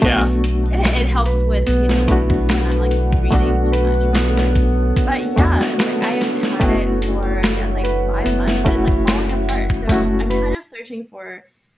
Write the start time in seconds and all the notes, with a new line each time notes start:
0.02 B1 A3 B3 D4 A4 B4 F#5, kick, closed hi-hat
0.06 F#4
0.44 closed hi-hat
0.66 triangle
0.85 snare, closed hi-hat, shaker
1.26 B4, closed hi-hat
1.67 B1 B3, closed hi-hat
1.89 snare, triangle
2.08 A3 B3 D4 E4, kick, closed hi-hat
2.12 F#4
2.30 kick, triangle
2.49 snare, closed hi-hat, shaker
2.72 closed hi-hat
2.91 closed hi-hat
3.12 kick
3.31 B1 A3 B3 D4 C#5, kick, closed hi-hat
3.35 F#4
3.72 B4, closed hi-hat
3.95 triangle
4.13 B3, snare, closed hi-hat, shaker
4.37 snare
4.55 kick, closed hi-hat
4.96 kick, closed hi-hat
5.36 E2 A3 B3 D4, kick, closed hi-hat
5.40 F#4
5.61 snare
5.78 B3, snare, closed hi-hat, shaker
6.02 snare
6.21 snare, closed hi-hat
6.43 snare
6.60 F#1 A3 B3 C#4 E4 F#5, kick, closed hi-hat
6.64 F#4
7.02 closed hi-hat
7.23 triangle
7.43 snare, closed hi-hat, shaker
7.84 B4, closed hi-hat
8.24 F#1 B3, closed hi-hat
8.47 snare, triangle
8.65 A3 C#4 E4 F#4, kick, closed hi-hat
8.88 kick, triangle
9.07 snare, closed hi-hat, shaker
9.29 closed hi-hat
9.49 closed hi-hat
9.70 kick
9.88 F#1 A3 C#4 E4, kick, closed hi-hat
9.92 F#4
10.30 B4, closed hi-hat